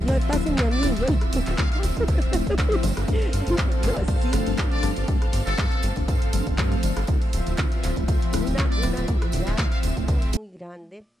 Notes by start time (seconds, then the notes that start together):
Already playing: F3 C4 E5
0.08 D2, kick, closed hi-hat, tambourine
0.21 closed hi-hat, tambourine
0.33 D1 F3 A3 C4 E4, cross-stick, open hi-hat, tambourine
0.46 D1, closed hi-hat, tambourine
0.58 D2, kick, clap, closed hi-hat, tambourine
0.71 D5, closed hi-hat, tambourine
0.83 D1 F3 A3 C4 E4, cross-stick, open hi-hat, tambourine
0.96 D1, closed hi-hat, tambourine
1.08 D2 F3 A3 C4 E4, kick, closed hi-hat, tambourine
1.21 D1, cross-stick, closed hi-hat, tambourine
1.33 D1, open hi-hat, tambourine
1.46 D1, clap, closed hi-hat, tambourine
1.58 D2 F3 A3 C4 E4 F5, kick, clap, closed hi-hat, tambourine
1.72 F5, closed hi-hat, tambourine
1.83 D1, open hi-hat, tambourine
1.97 D1 F3 A3 C4 E4, kick, closed hi-hat
2.08 D2, kick, closed hi-hat, tambourine
2.22 D1, closed hi-hat, tambourine
2.33 D1 F3 A3 C4 E4, open hi-hat, tambourine
2.47 D1, kick, closed hi-hat, tambourine
2.58 D2, kick, clap, closed hi-hat, tambourine
2.72 closed hi-hat, tambourine
2.83 G1 F3 A3 C4 D4 A4 F5, open hi-hat, tambourine
2.97 G1, cross-stick, closed hi-hat, tambourine
3.08 G2 F3 A3 C4 D4, kick, closed hi-hat, tambourine
3.22 closed hi-hat, tambourine
3.33 G1, open hi-hat, tambourine
3.47 G1, closed hi-hat, tambourine
3.58 G2 F3 A3 C4 D4, kick, clap, closed hi-hat
3.72 closed hi-hat, tambourine
3.83 G1, clap, open hi-hat, tambourine
3.96 G1 F3 A3 C4 D4, kick, closed hi-hat
4.08 G2, kick, closed hi-hat, tambourine
4.22 closed hi-hat, tambourine
4.33 G1 F3 A3 C4 D4, cross-stick, open hi-hat, tambourine
4.46 G1, closed hi-hat, tambourine
4.58 G2, kick, clap, closed hi-hat, tambourine
4.72 D5, closed hi-hat, tambourine
4.83 G1 F3 A3 C4 D4, cross-stick, open hi-hat, tambourine
4.96 G1, closed hi-hat, tambourine
5.08 G2 F3 A3 C4 D4, kick, closed hi-hat, tambourine
5.22 G1, cross-stick, closed hi-hat, tambourine
5.33 G1, open hi-hat, tambourine
5.47 G1 A4, clap, closed hi-hat, tambourine
5.58 G2 F3 A3 C4 D4, kick, clap, closed hi-hat, tambourine
5.71 closed hi-hat, tambourine
5.83 G1, open hi-hat, tambourine
5.96 G1 F3 A3 C4 D4, kick, closed hi-hat, tambourine
6.08 G2, kick, closed hi-hat, tambourine
6.22 G1, closed hi-hat, tambourine
6.33 G1 F3 A3 C4 D4, open hi-hat, tambourine
6.47 G1, kick, closed hi-hat
6.58 G2, kick, clap, closed hi-hat, tambourine
6.72 closed hi-hat, tambourine
6.83 G1 F3 A3 C4 D4, open hi-hat, tambourine
6.96 G1, cross-stick, closed hi-hat, tambourine
7.07 D2 F3 A3 C4 E4 E5, kick, closed hi-hat, tambourine
7.21 closed hi-hat, tambourine
7.33 D1, open hi-hat, tambourine
7.46 D1, closed hi-hat, tambourine
7.57 D2 F3 A3 C4 E4, kick, clap, closed hi-hat, tambourine
7.72 closed hi-hat, tambourine
7.83 D1, clap, open hi-hat, tambourine
7.96 D1 F3 A3 C4 E4, kick, closed hi-hat, tambourine
8.08 D2, kick, closed hi-hat, tambourine
8.21 closed hi-hat, tambourine
8.33 D1 F3 A3 C4 E4, cross-stick, open hi-hat, tambourine
8.47 D1, closed hi-hat, tambourine
8.58 D2, kick, clap, closed hi-hat, tambourine
8.71 D5, closed hi-hat, tambourine
8.82 D1 F3 A3 C4 E4, cross-stick, open hi-hat, tambourine
8.97 D1, closed hi-hat, tambourine
9.08 D2 F3 A3 C4 E4, kick, closed hi-hat, tambourine
9.21 D1, cross-stick, closed hi-hat, tambourine
9.32 D1, open hi-hat, tambourine
9.47 D1, clap, closed hi-hat, tambourine
9.58 D2 F3 A3 C4 E4 F5, kick, clap, closed hi-hat, tambourine
9.72 F5, closed hi-hat, tambourine
9.83 D1, open hi-hat, tambourine
9.97 D1 F3 A3 C4 E4, kick, closed hi-hat, tambourine
10.08 D2, kick, closed hi-hat, tambourine
10.22 D1, closed hi-hat, tambourine
10.33 D1 F3 A3 C4 E4, open hi-hat, tambourine